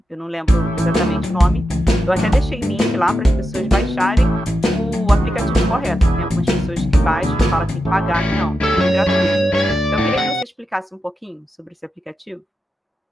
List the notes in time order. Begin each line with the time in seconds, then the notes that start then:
0.47 A1 A2 E3 A3 C#4 E4 G4, kick, closed hi-hat
0.78 A1 A2 E3, closed hi-hat
0.94 D2 A2 F#3, snare, closed hi-hat
1.23 A2 F#3, closed hi-hat
1.40 C#2 A2 E3, kick, closed hi-hat
1.70 C#2 A2 E3, closed hi-hat
1.87 A1 A2 F#3, kick, snare, closed hi-hat
2.15 A1 A2 F#3 A3 C4 D4 F#4, snare, closed hi-hat
2.32 D2 D3 A3, kick, closed hi-hat
2.62 G2 D3 A3, closed hi-hat
2.79 A2 D3 B3, snare, closed hi-hat
3.08 A2 D3 B3, closed hi-hat
3.25 C3 D3 A3, kick, closed hi-hat
3.54 C3 D3 A3, closed hi-hat
3.71 B2 D3 B3, kick, snare, closed hi-hat
4.00 D3 B3, closed hi-hat
4.16 A1 A2 E3 A3 C#4 E4 G4, kick, closed hi-hat
4.46 A1 A2 E3, closed hi-hat
4.63 D2 A2 F#3, snare, closed hi-hat
4.92 A2 F#3, closed hi-hat
5.09 C#2 A2 E3 G#3 C4 D#4 F#4, kick, closed hi-hat
5.38 C#2 A2 E3 A3 C#4 E4 G4, closed hi-hat
5.55 A1 A2 F#3, kick, snare, closed hi-hat
5.84 D2 A2 F#3, closed hi-hat
6.00 E1 E2 B2 B3 D4 E4 G#4, kick, closed hi-hat
6.30 A1 E2 B2, closed hi-hat
6.47 B1 E2 C#3, snare, closed hi-hat
6.76 B1 E2 C#3, closed hi-hat
6.93 D2 E2 B2 A#3 C#4 D#4 G4, kick, closed hi-hat
7.22 D2 E2 B2 B3 D4 E4 G#4, closed hi-hat
7.39 G#1 E2 C#3, kick, snare, closed hi-hat
7.69 E2 C#3, closed hi-hat
7.85 A1 A3 C#4 E4 G4
8.14 A1 A2 G3 C#4 E4
8.31 D2
8.60 D2 A2 G3 C#4 E4 A4
8.77 F#2 C#5
9.06 F#2 A2 G3 A3 C#4 E4 G4 C#5
9.24 G2
9.52 G2 A2 G3 C#4 E4 D5
9.69 D2
9.98 A2 D3 A3 C4 F#4
10.16 C3 F#5